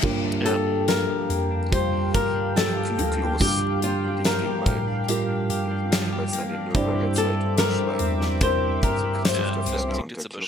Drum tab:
CC |x---------------|----------------|----------------|
HH |--x-x-x-x-x-x-x-|x-x-x-x-x-x-x-x-|x-x-x-x-x-x-x-x-|
SD |----o-------o---|----o-------o---|----o--o----o---|
BD |o-------o-o-----|o-----o---------|o-------o-o-----|